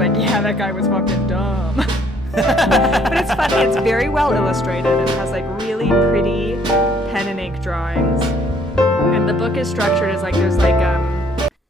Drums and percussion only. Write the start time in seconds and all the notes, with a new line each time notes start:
0.26 snare, hi-hat pedal
1.07 brush sweep, snare
1.88 snare, hi-hat pedal
2.41 snare
2.68 brush sweep
3.48 snare, hi-hat pedal
4.27 brush sweep
5.06 snare, hi-hat pedal
5.59 snare
5.85 brush sweep
6.64 snare, hi-hat pedal
7.18 snare
7.43 brush sweep
8.21 snare, hi-hat pedal
9.00 brush sweep
9.79 snare, hi-hat pedal
10.32 snare
10.58 brush sweep, snare
11.38 snare, hi-hat pedal